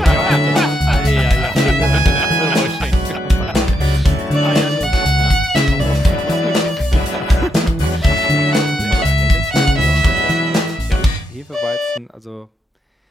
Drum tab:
CC |----------------|----------------|----------------|----------------|
HH |xxx-xxxxxxxxxxo-|xxx-xxo-x-x-xxox|xxx-xxxxxxxxxxo-|xxx-xxo-x-x-xxox|
SD |----oo------o--o|----oo------o---|----oo-o----o--o|----o-------o---|
BD |o------o--o--o--|o------o--o--o--|o------o--o--o--|o------o--o--o--|

CC |----------------|--------x-------|
HH |xxx-xxxxxxxxxxo-|xxx-xxo---------|
SD |----o--o----o--o|----oo----------|
BD |o------o--o--o--|o------oo-------|